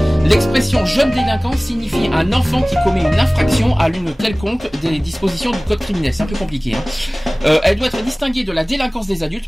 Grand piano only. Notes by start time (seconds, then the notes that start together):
Already playing: F#3 A3 C4 D#4 D5
0.34 G3 A#3 D4 F4 C#5
0.76 D#5
1.02 D#5
1.17 G5
1.92 G3 C4 C#4 F4
2.62 C#5
2.76 F5
3.05 D#5
3.39 G3 A#3 C4 D#4